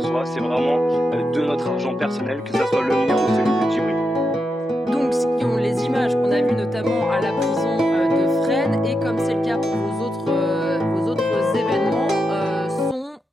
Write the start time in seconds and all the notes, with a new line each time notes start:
Already playing: E4
0.04 E3
0.39 B3
0.56 B3 G#4
0.94 G#4
1.12 B2
1.48 G#4
1.66 F#3
2.01 G#3
2.19 A2
2.54 G4 B4
2.72 E3 G4 B4
2.90 G4 B4
3.08 A3 C#4 F#4
3.17 E4
3.27 A2 A3 F#4
3.45 A3 F#4
3.61 E3 E4
3.79 E3
4.15 C#4
4.34 E3
4.69 B3
4.87 B3 G#4
5.24 G#4
5.41 B2
5.77 G#4
5.95 B3
6.31 D4
6.49 A2
6.84 E4 C5
7.01 E3 E4
7.22 A4
7.37 C#4
7.42 G4
7.56 E3 E4
7.79 E4
8.10 E3 C#4
8.47 C#4
8.65 A2
9.01 E4
9.17 E3 G4
9.54 C#4
9.63 E4
9.72 A2
10.26 E3 C#4
10.62 E4
10.80 A2
11.16 E4 C5
11.33 E3
11.54 A4
11.68 C#4 G4
11.86 E3
11.92 E4
12.09 G4
12.41 E3
12.78 C#4